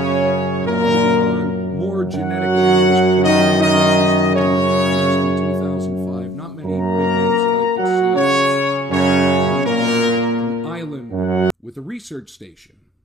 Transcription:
0.00 2.09 F#2 loud
0.00 0.63 C#3 loud
0.00 0.62 C#4 loud
0.00 0.62 C#5 loud
0.66 1.73 A#2 loud
0.66 1.72 A#3 loud
0.66 1.72 A#4 loud
2.13 6.28 F#2 loud
2.13 3.20 F#3 loud
2.13 3.19 F#4 loud
2.13 3.19 F#5 loud
3.24 3.58 D#3 loud
3.24 3.58 D#4 loud
3.24 3.58 D#5 loud
3.60 4.31 D#3 loud
3.60 4.31 D#4 loud
3.60 4.31 D#5 loud
4.35 6.22 C#3 loud
4.35 6.22 C#4 loud
4.35 6.22 C#5 loud
6.64 7.27 F#2 loud
6.64 7.73 A#3 loud
6.64 7.73 A#4 loud
6.64 7.73 A#5 loud
7.77 8.13 F#3 loud
7.77 8.15 F#4 loud
7.77 8.15 F#5 loud
8.15 8.90 C#3 loud
8.15 8.89 C#4 loud
8.15 8.86 C#5 loud
8.90 9.52 F#2 loud
8.90 9.61 C#3 loud
8.90 9.61 C#4 loud
8.90 9.61 C#5 loud
9.64 10.75 A#2 loud
9.64 10.71 A#3 loud
9.64 10.71 A#4 loud
11.11 11.50 F#2 loud
11.11 11.50 F#3 loud
11.11 11.50 F#4 loud
11.11 11.50 F#5 loud

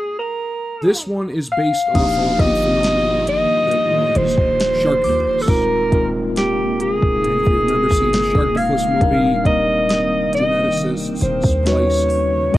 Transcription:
0.00 0.18 G#4 loud
0.19 1.03 A#4 medium
1.52 2.42 F5 loud
1.93 2.37 D#1 loud
1.93 5.44 D#3 medium
1.93 2.24 F3 medium
1.93 5.44 G3 medium
1.93 2.25 A#3 medium
1.93 5.44 A#3 medium
1.93 2.25 D4 medium
1.93 2.26 D#4 medium
1.93 5.44 F4 medium
1.93 4.93 D#6 medium
1.93 kick loud
1.93 closed hi-hat medium
1.93 crash loud
1.93 downlifter medium
1.98 2.27 G4 medium
2.37 3.46 G1 loud
2.37 3.59 F3 medium
2.37 3.60 A#3 medium
2.37 3.61 D#4 medium
2.37 3.60 F4 medium
2.37 3.28 D#5 loud
2.37 kick medium
2.37 closed hi-hat medium
2.42 3.61 G4 medium
2.83 snare loud
2.83 closed hi-hat medium
3.27 4.18 D#5 loud
3.27 closed hi-hat medium
3.71 closed hi-hat medium
4.15 4.37 D#1 loud
4.15 5.43 C5 loud
4.15 closed hi-hat medium
4.38 5.06 D#1 loud
4.38 kick medium
4.60 snare loud
4.60 closed hi-hat medium
5.04 5.28 D#2 medium
5.04 5.88 D6 medium
5.04 open hi-hat medium
5.27 5.47 D#1 loud
5.42 5.51 A4 medium
5.46 5.90 D#1 loud
5.46 11.62 C3 medium
5.46 5.77 G#3 medium
5.46 8.97 G#3 medium
5.46 11.62 A#3 medium
5.46 5.78 C4 medium
5.46 5.78 D#4 medium
5.46 8.98 D#4 medium
5.46 5.79 F4 medium
5.46 6.10 A#4 loud
5.46 kick loud
5.46 closed hi-hat medium
5.50 5.79 A#4 medium
5.90 6.99 D#1 loud
5.90 7.12 G#3 medium
5.90 7.13 C4 medium
5.90 7.13 D#4 medium
5.90 7.14 F4 medium
5.90 kick loud
5.90 closed hi-hat medium
5.94 7.14 A#4 medium
6.36 6.78 G4 loud
6.36 snare loud
6.36 closed hi-hat medium
6.80 8.59 G#4 loud
6.80 closed hi-hat medium
7.02 7.45 D#1 medium
7.02 kick medium
7.24 closed hi-hat medium
7.47 7.89 D#1 loud
7.47 kick loud
7.68 closed hi-hat medium
7.91 8.33 G1 loud
7.91 kick medium
8.13 snare loud
8.13 closed hi-hat medium
8.35 8.98 D#1 loud
8.35 kick loud
8.57 9.45 F5 loud
8.57 9.41 G#6 medium
8.57 open hi-hat medium
8.99 9.43 D#1 loud
8.99 11.63 D#3 medium
8.99 9.30 G3 medium
8.99 9.31 C4 medium
8.99 11.63 C4 medium
8.99 9.31 D4 medium
8.99 9.32 D#4 medium
8.99 kick loud
8.99 closed hi-hat medium
9.03 9.32 A#4 medium
9.43 11.18 D#1 loud
9.43 10.65 G3 medium
9.43 10.66 A#3 medium
9.43 10.66 C4 medium
9.43 10.67 D#4 medium
9.43 10.30 D#5 loud
9.43 kick loud
9.43 closed hi-hat medium
9.48 10.67 A#4 medium
9.89 12.06 D#6 medium
9.89 snare loud
9.89 closed hi-hat medium
10.33 10.91 D#5 loud
10.33 closed hi-hat medium
10.77 closed hi-hat medium
11.21 11.43 D#1 loud
11.21 11.68 C5 medium
11.21 closed hi-hat medium
11.44 12.50 D#2 loud
11.44 kick medium
11.64 11.71 F#3 medium
11.64 12.36 C#4 medium
11.64 12.36 D#4 medium
11.64 12.37 F#4 medium
11.64 12.56 C#5 loud
11.64 snare loud
11.64 closed hi-hat medium
11.68 12.39 G3 medium
11.68 12.38 B4 medium
12.10 open hi-hat medium
12.52 12.57 G#3 medium
12.52 12.57 B3 medium

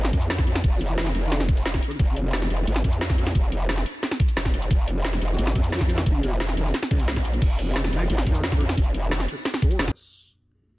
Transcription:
0.00 0.12 G#1 loud
0.05 snare medium
0.13 0.63 F2 loud
0.13 kick medium
0.13 closed hi-hat medium
0.13 cabasa soft
0.22 closed hi-hat soft
0.22 cabasa medium
0.30 snare loud
0.30 closed hi-hat medium
0.30 cabasa soft
0.38 kick loud
0.38 snare medium
0.47 closed hi-hat medium
0.47 cabasa soft
0.55 snare medium
0.55 closed hi-hat soft
0.55 cabasa soft
0.64 1.13 F1 medium
0.64 kick loud
0.64 closed hi-hat medium
0.64 cabasa soft
0.81 closed hi-hat medium
0.98 snare loud
0.98 closed hi-hat medium
0.98 cabasa soft
1.06 snare soft
1.06 closed hi-hat soft
1.15 1.64 F1 medium
1.15 closed hi-hat medium
1.15 cabasa soft
1.32 snare soft
1.32 closed hi-hat medium
1.32 cabasa medium
1.40 snare soft
1.49 kick loud
1.49 closed hi-hat medium
1.49 cabasa soft
1.57 closed hi-hat soft
1.57 cabasa medium
1.66 1.81 F1 loud
1.66 snare loud
1.66 closed hi-hat medium
1.66 cabasa medium
1.74 kick medium
1.74 snare medium
1.83 closed hi-hat medium
1.83 cabasa soft
1.91 closed hi-hat soft
1.91 cabasa soft
1.99 2.49 F1 loud
1.99 kick loud
1.99 closed hi-hat medium
1.99 cabasa medium
2.16 closed hi-hat medium
2.33 snare loud
2.33 closed hi-hat medium
2.33 cabasa soft
2.42 snare soft
2.42 closed hi-hat soft
2.50 2.66 F1 loud
2.50 closed hi-hat medium
2.50 cabasa soft
2.67 2.83 G#1 loud
2.67 closed hi-hat medium
2.67 cabasa medium
2.76 snare soft
2.84 3.34 F2 loud
2.84 kick medium
2.84 closed hi-hat medium
2.84 cabasa soft
2.93 closed hi-hat soft
2.93 cabasa medium
3.01 snare loud
3.01 closed hi-hat medium
3.01 cabasa medium
3.10 kick loud
3.10 snare medium
3.18 closed hi-hat medium
3.18 cabasa soft
3.27 snare medium
3.27 closed hi-hat soft
3.27 cabasa soft
3.35 3.85 F1 medium
3.35 kick loud
3.35 closed hi-hat medium
3.35 cabasa medium
3.52 closed hi-hat medium
3.69 snare loud
3.69 closed hi-hat medium
3.69 cabasa medium
3.77 snare soft
3.77 closed hi-hat soft
3.86 closed hi-hat medium
3.86 cabasa soft
4.03 snare soft
4.03 closed hi-hat medium
4.03 cabasa medium
4.11 snare soft
4.20 kick loud
4.20 closed hi-hat medium
4.20 cabasa soft
4.28 closed hi-hat soft
4.28 cabasa medium
4.37 4.69 F1 loud
4.37 snare loud
4.37 closed hi-hat medium
4.37 cabasa medium
4.45 kick medium
4.45 snare medium
4.54 closed hi-hat medium
4.54 cabasa soft
4.62 closed hi-hat soft
4.62 cabasa soft
4.71 5.20 F1 medium
4.71 kick loud
4.71 closed hi-hat loud
4.71 cabasa medium
4.88 closed hi-hat medium
5.05 snare loud
5.05 closed hi-hat medium
5.05 cabasa medium
5.13 snare soft
5.13 closed hi-hat soft
5.22 5.37 F1 loud
5.22 closed hi-hat medium
5.22 cabasa soft
5.39 5.54 G#1 loud
5.39 closed hi-hat loud
5.39 cabasa medium
5.47 snare soft
5.55 6.05 F2 loud
5.55 kick medium
5.55 closed hi-hat medium
5.55 cabasa soft
5.64 closed hi-hat soft
5.64 cabasa medium
5.72 snare loud
5.72 closed hi-hat loud
5.72 cabasa medium
5.81 kick loud
5.81 snare medium
5.89 closed hi-hat medium
5.89 cabasa soft
5.98 snare medium
5.98 closed hi-hat soft
5.98 cabasa soft
6.06 6.56 F1 loud
6.06 kick loud
6.06 closed hi-hat loud
6.06 cabasa medium
6.23 closed hi-hat medium
6.40 snare loud
6.40 closed hi-hat loud
6.40 cabasa soft
6.49 snare soft
6.49 closed hi-hat soft
6.57 6.73 F1 medium
6.57 closed hi-hat medium
6.57 cabasa soft
6.74 snare soft
6.74 snare medium
6.74 closed hi-hat loud
6.74 cabasa medium
6.83 snare soft
6.91 7.41 C2 loud
6.91 kick loud
6.91 closed hi-hat medium
6.91 cabasa soft
6.99 closed hi-hat soft
6.99 cabasa medium
7.08 snare loud
7.08 closed hi-hat loud
7.08 cabasa medium
7.16 kick medium
7.16 snare medium
7.25 closed hi-hat medium
7.25 cabasa soft
7.33 closed hi-hat soft
7.33 cabasa soft
7.42 kick loud
7.42 closed hi-hat loud
7.42 crash medium
7.42 cabasa medium
7.59 closed hi-hat medium
7.76 snare loud
7.76 closed hi-hat loud
7.76 cabasa soft
7.84 snare medium
7.84 closed hi-hat soft
7.93 8.08 F1 loud
7.93 closed hi-hat medium
7.93 cabasa soft
8.10 8.25 G#1 loud
8.10 closed hi-hat loud
8.10 cabasa soft
8.18 snare medium
8.27 8.76 F2 loud
8.27 kick medium
8.27 closed hi-hat medium
8.27 cabasa soft
8.35 closed hi-hat soft
8.35 cabasa medium
8.44 snare loud
8.44 closed hi-hat loud
8.44 cabasa medium
8.52 kick loud
8.52 snare medium
8.61 closed hi-hat medium
8.61 cabasa soft
8.69 snare medium
8.69 closed hi-hat soft
8.69 cabasa soft
8.78 9.27 F1 loud
8.78 kick loud
8.78 closed hi-hat loud
8.78 cabasa soft
8.94 closed hi-hat medium
9.11 snare loud
9.11 closed hi-hat medium
9.11 cabasa soft
9.20 snare medium
9.20 closed hi-hat soft
9.28 closed hi-hat medium
9.28 cabasa soft
9.45 snare soft
9.45 closed hi-hat loud
9.45 cabasa soft
9.54 snare medium
9.62 kick loud
9.62 closed hi-hat medium
9.62 cabasa soft
9.71 closed hi-hat soft
9.71 cabasa medium
9.79 9.92 F1 loud
9.79 snare loud
9.79 closed hi-hat medium
9.79 cabasa soft
9.88 kick medium
9.88 snare medium

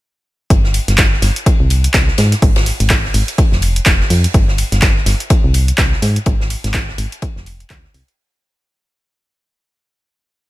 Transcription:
0.50 0.79 G1 loud
0.50 kick loud
0.50 closed hi-hat medium
0.50 ride medium
0.64 snare soft
0.74 open hi-hat loud
0.74 ride medium
0.88 1.16 G1 loud
0.88 snare medium
0.88 closed hi-hat medium
0.98 kick loud
0.98 snare loud
0.98 clap loud
0.98 closed hi-hat medium
0.98 ride medium
1.13 snare soft
1.22 1.31 G1 loud
1.22 snare medium
1.22 open hi-hat loud
1.22 ride medium
1.36 closed hi-hat medium
1.46 kick loud
1.46 closed hi-hat medium
1.46 ride medium
1.60 1.88 C2 loud
1.70 open hi-hat loud
1.70 ride medium
1.84 closed hi-hat medium
1.94 2.10 C2 medium
1.94 kick loud
1.94 snare loud
1.94 clap loud
1.94 closed hi-hat medium
1.94 ride medium
2.08 snare soft
2.18 2.34 G#2 medium
2.18 snare loud
2.18 open hi-hat loud
2.18 ride medium
2.32 snare soft
2.32 closed hi-hat medium
2.42 2.71 G#1 loud
2.42 kick loud
2.42 closed hi-hat medium
2.42 open hi-hat medium
2.56 snare loud
2.56 ride medium
2.66 snare soft
2.66 open hi-hat loud
2.80 3.08 G#1 loud
2.80 closed hi-hat medium
2.80 open hi-hat medium
2.90 kick loud
2.90 snare loud
2.90 clap loud
2.90 closed hi-hat medium
2.90 ride medium
3.05 snare soft
3.14 3.23 G#1 loud
3.14 open hi-hat loud
3.14 open hi-hat medium
3.28 closed hi-hat medium
3.28 ride soft
3.38 kick loud
3.38 closed hi-hat medium
3.38 ride medium
3.52 3.80 F1 loud
3.52 snare medium
3.62 open hi-hat loud
3.62 ride medium
3.76 closed hi-hat medium
3.86 4.02 F1 medium
3.86 kick loud
3.86 snare loud
3.86 clap loud
3.86 closed hi-hat medium
3.86 ride medium
4.00 snare medium
4.10 4.26 F2 medium
4.10 open hi-hat loud
4.10 open hi-hat medium
4.24 closed hi-hat medium
4.34 4.63 G1 loud
4.34 kick loud
4.34 closed hi-hat medium
4.34 ride medium
4.48 snare soft
4.58 open hi-hat loud
4.58 ride medium
4.72 5.00 G1 loud
4.72 snare medium
4.72 closed hi-hat medium
4.82 kick loud
4.82 snare loud
4.82 clap loud
4.82 closed hi-hat medium
4.82 ride medium
4.97 snare soft
5.06 5.15 G1 loud
5.06 snare medium
5.06 open hi-hat loud
5.06 ride medium
5.20 closed hi-hat medium
5.30 kick loud
5.30 closed hi-hat medium
5.30 ride medium
5.44 5.72 C2 loud
5.54 open hi-hat loud
5.54 ride medium
5.68 closed hi-hat medium
5.78 5.94 C2 medium
5.78 kick loud
5.78 snare loud
5.78 clap loud
5.78 closed hi-hat medium
5.78 ride medium
5.92 snare soft
6.02 6.18 G#2 medium
6.02 snare medium
6.02 open hi-hat loud
6.02 ride medium
6.16 closed hi-hat medium
6.26 6.55 G#1 loud
6.26 kick loud
6.26 closed hi-hat soft
6.26 ride medium
6.40 snare medium
6.50 open hi-hat loud
6.50 ride medium
6.64 6.92 G#1 loud
6.64 snare medium
6.64 closed hi-hat medium
6.74 kick loud
6.74 snare loud
6.74 clap loud
6.74 closed hi-hat medium
6.74 ride medium
6.89 snare soft
6.98 7.07 G#1 loud
6.98 open hi-hat loud
6.98 ride medium
7.12 closed hi-hat medium
7.12 ride soft
7.22 kick loud
7.22 closed hi-hat medium
7.22 ride medium
7.36 7.64 F1 loud
7.36 snare medium
7.46 open hi-hat loud
7.46 ride medium
7.60 closed hi-hat medium
7.70 7.86 D2 medium
7.70 kick loud
7.70 snare loud
7.70 clap loud
7.70 closed hi-hat medium
7.70 ride medium
7.84 snare medium
7.94 8.03 C2 medium
7.94 open hi-hat medium
7.94 open hi-hat loud
8.08 closed hi-hat medium

